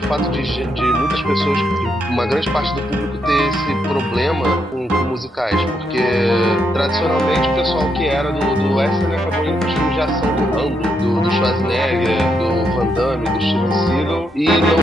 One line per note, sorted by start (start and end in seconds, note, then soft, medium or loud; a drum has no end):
0.02 0.46 C2 loud
0.02 0.15 G#3 medium
0.02 0.15 G#4 medium
0.02 0.15 C5 medium
0.02 high conga loud
0.02 high timbale medium
0.18 0.30 F3 medium
0.18 0.31 F4 medium
0.18 0.31 F5 medium
0.18 high conga medium
0.18 high timbale medium
0.33 0.46 G#3 medium
0.33 0.46 G#4 medium
0.33 0.46 C5 medium
0.33 low conga medium
0.48 1.19 C2 loud
0.48 0.74 G#3 medium
0.48 0.74 G#4 medium
0.48 0.74 C5 medium
0.48 low timbale medium
0.64 low conga medium
0.64 low timbale medium
0.78 0.91 D#3 medium
0.78 0.91 D#4 medium
0.78 0.91 D#5 medium
0.78 0.97 D#6 loud
0.78 high conga soft
0.93 1.19 D#3 medium
0.93 1.19 D#4 medium
0.93 1.19 D#5 medium
0.93 1.24 D6 loud
0.93 high conga soft
0.93 high timbale medium
1.10 high conga medium
1.10 high timbale medium
1.24 1.67 G2 loud
1.24 1.37 G3 medium
1.24 1.37 G4 medium
1.24 1.38 A#4 medium
1.24 1.86 C6 loud
1.24 high conga soft
1.40 1.52 D#3 medium
1.40 1.53 D#4 medium
1.40 1.53 D#5 medium
1.40 high conga soft
1.40 high timbale medium
1.55 1.80 G3 medium
1.55 1.80 G4 medium
1.55 1.81 A#4 medium
1.55 high conga soft
1.55 high timbale medium
1.70 2.41 F2 loud
1.70 high conga medium
1.85 2.11 F3 medium
1.85 2.10 F4 medium
1.85 2.11 F5 medium
1.85 2.02 A#5 medium
2.00 2.45 G#5 medium
2.00 high conga soft
2.00 high timbale loud
2.16 2.41 G#3 medium
2.16 2.42 G#4 medium
2.16 2.42 C5 medium
2.16 high conga soft
2.32 high conga medium
2.32 high timbale medium
2.46 2.89 C2 medium
2.46 2.59 G#3 medium
2.46 2.59 G#4 medium
2.46 2.60 C5 medium
2.46 2.75 C6 medium
2.46 high conga loud
2.46 low conga medium
2.46 high timbale loud
2.62 2.74 F3 medium
2.62 2.75 F4 medium
2.62 2.75 F5 medium
2.62 high conga soft
2.76 2.89 G#3 medium
2.76 2.89 G#4 medium
2.76 2.89 C5 medium
2.76 high conga soft
2.76 high timbale medium
2.92 3.63 C2 loud
2.92 3.17 G#3 medium
2.92 3.18 G#4 medium
2.92 3.18 C5 medium
2.92 high conga medium
2.92 high timbale medium
2.92 low timbale medium
3.23 3.36 D#3 medium
3.23 3.36 D#4 medium
3.23 3.36 D#5 medium
3.23 3.41 D6 loud
3.23 high conga soft
3.38 3.63 D#3 medium
3.38 3.63 D#4 medium
3.38 3.64 D#5 medium
3.38 3.54 C6 loud
3.38 high conga soft
3.38 high timbale medium
3.53 3.83 C6 medium
3.53 high conga medium
3.53 high timbale loud
3.68 4.11 G2 medium
3.68 3.81 G3 medium
3.68 3.81 G4 medium
3.68 3.82 A#4 medium
3.68 high conga soft
3.84 3.97 D#3 medium
3.84 3.97 D#4 medium
3.84 3.97 D#5 medium
3.84 4.14 A#5 loud
3.84 high conga soft
3.84 high timbale medium
3.99 4.25 G3 medium
3.99 4.25 G4 medium
3.99 4.25 A#4 medium
3.99 high conga soft
3.99 high timbale medium
4.14 4.43 F2 loud
4.14 4.44 A#5 medium
4.14 high conga medium
4.14 low timbale medium
4.30 4.42 F3 medium
4.30 4.43 F4 medium
4.30 4.42 F5 medium
4.44 4.56 F2 medium
4.44 4.55 F4 loud
4.44 4.55 G#4 loud
4.44 4.55 C5 loud
4.44 4.55 C6 loud
4.44 high conga medium
4.44 high timbale loud
4.90 5.02 F2 loud
4.90 5.01 F4 medium
4.90 5.01 G#4 loud
4.90 5.01 C5 loud
4.90 5.01 C6 loud
4.90 high conga loud
4.90 high timbale loud
5.51 5.63 F2 medium
5.51 5.61 F4 loud
5.51 5.61 G#4 medium
5.51 5.61 C5 loud
5.51 5.62 C6 medium
5.51 high conga loud
5.51 high timbale loud
5.67 5.92 D#3 medium
5.67 5.92 D#4 medium
5.67 5.93 D#5 medium
5.67 high conga soft
5.67 low agogo medium
5.83 6.26 D#3 medium
5.83 6.26 D#4 medium
5.83 high conga soft
5.97 6.23 G3 medium
5.97 6.23 G4 medium
5.97 6.23 G5 medium
5.97 high conga medium
5.97 low agogo loud
6.12 6.55 G2 loud
6.12 high conga soft
6.12 low agogo medium
6.28 6.71 F3 loud
6.28 6.40 A#3 medium
6.28 6.71 F4 medium
6.28 6.40 A#4 medium
6.28 6.41 A#5 medium
6.28 high conga soft
6.43 6.69 G3 medium
6.43 6.69 G4 medium
6.43 6.69 G5 medium
6.43 high conga soft
6.43 low agogo loud
6.58 7.29 F2 loud
6.58 high conga medium
6.58 low agogo medium
6.74 6.89 G2 medium
6.74 6.88 G3 loud
6.74 6.99 C4 medium
6.74 6.99 C5 medium
6.74 6.99 C6 medium
6.89 7.04 G#2 medium
6.89 7.04 G#3 loud
6.89 high conga soft
6.89 low agogo loud
7.04 7.96 C3 medium
7.04 7.29 F3 medium
7.04 7.96 C4 loud
7.04 7.29 F4 medium
7.04 7.29 F5 medium
7.04 high conga soft
7.19 high conga medium
7.19 low agogo medium
7.34 7.77 C2 loud
7.34 7.59 C4 medium
7.34 7.59 C5 medium
7.34 7.59 C6 medium
7.34 high conga loud
7.34 low conga medium
7.34 low agogo loud
7.51 high conga soft
7.65 7.90 F3 medium
7.65 7.90 F4 medium
7.65 7.90 F5 medium
7.65 high conga soft
7.65 low agogo medium
7.80 8.51 C2 loud
7.80 high conga medium
7.80 low agogo loud
7.95 8.08 G3 medium
7.95 8.08 G4 medium
7.95 8.08 G5 medium
8.11 8.36 D#3 medium
8.11 8.36 D#4 medium
8.11 8.36 D#5 medium
8.11 high conga soft
8.11 low agogo medium
8.26 8.68 D#3 medium
8.26 8.69 D#4 medium
8.26 high conga soft
8.41 8.66 G3 medium
8.41 8.66 G4 medium
8.41 8.66 G5 medium
8.41 high conga loud
8.41 low agogo loud
8.56 8.98 G2 loud
8.56 high conga soft
8.56 low agogo medium
8.70 9.16 F3 loud
8.70 8.84 A#3 medium
8.70 9.17 F4 medium
8.70 8.84 A#4 medium
8.70 8.84 A#5 medium
8.70 high conga soft
8.86 9.12 G3 medium
8.86 9.12 G4 medium
8.86 9.12 G5 medium
8.86 high conga soft
8.86 low agogo loud
9.01 9.72 F2 loud
9.01 high conga medium
9.01 low agogo medium
9.15 9.24 G2 medium
9.15 9.22 G3 loud
9.15 9.42 C4 medium
9.15 9.42 C5 medium
9.15 9.42 C6 medium
9.29 9.39 G#2 medium
9.29 9.37 G#3 loud
9.29 high conga soft
9.29 low agogo loud
9.46 10.35 C3 medium
9.46 9.72 F3 medium
9.46 10.33 C4 loud
9.46 9.72 F4 medium
9.46 9.72 F5 medium
9.46 high conga soft
9.61 high conga loud
9.61 low agogo medium
9.76 10.20 C2 loud
9.76 10.02 C4 medium
9.76 10.02 C5 medium
9.76 10.03 C6 medium
9.76 high conga loud
9.76 low conga medium
9.76 low agogo loud
9.92 high conga soft
10.07 10.32 F3 medium
10.07 10.33 F4 medium
10.07 10.33 F5 medium
10.07 high conga soft
10.07 high timbale medium
10.07 low agogo medium
10.22 10.93 C2 loud
10.22 high conga medium
10.22 low timbale loud
10.22 low agogo loud
10.37 10.50 G3 medium
10.37 10.50 G4 medium
10.37 10.50 G5 medium
10.37 high conga medium
10.37 low timbale medium
10.51 10.77 D#3 medium
10.51 10.77 D#4 medium
10.51 10.77 D#5 medium
10.51 high conga soft
10.51 low agogo medium
10.69 11.11 D#3 medium
10.69 11.11 D#4 medium
10.69 high conga soft
10.83 11.08 G3 medium
10.83 11.08 G4 medium
10.83 11.08 G5 medium
10.83 high conga loud
10.83 low agogo loud
10.99 11.41 G2 loud
10.99 high conga soft
10.99 low agogo medium
11.14 11.56 F3 loud
11.14 11.26 A#3 medium
11.14 11.56 F4 medium
11.14 11.27 A#4 medium
11.14 11.27 A#5 medium
11.14 high conga soft
11.29 11.55 G3 medium
11.29 11.55 G4 medium
11.29 11.55 G5 medium
11.29 high conga soft
11.29 low agogo loud
11.44 12.14 F2 loud
11.44 high conga medium
11.44 low agogo medium
11.59 11.75 G2 medium
11.59 11.75 G3 loud
11.59 11.84 C4 medium
11.59 11.84 C5 medium
11.59 11.84 C6 medium
11.59 high conga medium
11.74 11.84 G#2 medium
11.74 11.83 G#3 loud
11.74 high conga soft
11.74 low agogo loud
11.90 12.77 C3 medium
11.90 12.15 F3 loud
11.90 12.77 C4 loud
11.90 12.15 F4 medium
11.90 12.15 F5 medium
11.90 high conga soft
12.04 high conga loud
12.04 low agogo medium
12.20 12.62 F2 loud
12.20 12.45 C4 medium
12.20 12.45 C5 medium
12.20 12.46 C6 medium
12.20 high conga loud
12.20 low conga medium
12.20 low agogo loud
12.36 high conga soft
12.49 12.75 F3 medium
12.49 12.75 F4 loud
12.49 12.75 F5 medium
12.49 high conga soft
12.49 low agogo medium
12.65 13.35 C2 loud
12.65 high conga medium
12.65 low agogo loud
12.80 12.93 G3 medium
12.80 12.93 G4 medium
12.80 12.93 G5 medium
12.80 high conga medium
12.95 13.21 D#3 medium
12.95 13.21 D#4 medium
12.95 13.21 D#5 medium
12.95 high conga soft
12.95 low agogo medium
13.11 13.54 D#3 medium
13.11 13.54 D#4 medium
13.11 high conga soft
13.26 13.51 G3 medium
13.26 13.51 G4 medium
13.26 13.51 G5 medium
13.26 high conga medium
13.26 low agogo loud
13.41 13.83 G2 loud
13.41 high conga soft
13.41 low agogo medium
13.55 14.02 F3 loud
13.55 13.68 A#3 medium
13.55 14.03 F4 medium
13.55 13.68 A#4 medium
13.55 13.68 A#5 medium
13.55 high conga soft
13.70 13.95 G3 medium
13.70 13.96 G4 medium
13.70 13.96 G5 medium
13.70 high conga soft
13.70 low agogo loud
13.86 14.15 F2 loud
13.86 high conga medium
13.86 low timbale medium
13.86 low agogo medium
14.01 14.16 G2 medium
14.01 14.17 G3 loud
14.01 14.14 C4 medium
14.01 14.14 C5 medium
14.01 14.14 C6 medium
14.46 14.58 F2 loud
14.46 14.54 C3 loud
14.46 14.54 F3 loud
14.46 14.54 G#3 loud
14.46 14.57 C4 loud
14.46 14.57 F4 loud
14.46 14.57 G#4 loud
14.46 high conga medium
14.46 high timbale loud
14.61 14.73 F2 loud
14.61 14.70 C3 loud
14.61 14.70 F3 loud
14.61 14.70 G#3 loud
14.61 14.72 C4 loud
14.61 14.72 F4 loud
14.61 14.72 G#4 loud
14.61 high conga loud
14.61 high timbale loud
14.77 14.82 F2 loud
14.77 14.82 C4 loud
14.77 14.82 F4 loud
14.77 14.82 G#4 loud
14.77 high conga loud
14.77 high timbale loud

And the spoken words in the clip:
fato de, de muitas pessoas, de uma grande parte do público ter esse problema com, com musicais, porque tradicionalmente o pessoal que era do, do western acabou indo para os filmes de ação do Rambo, do, do Schwarzenegger, do Van Damme, do Steven Seagal e não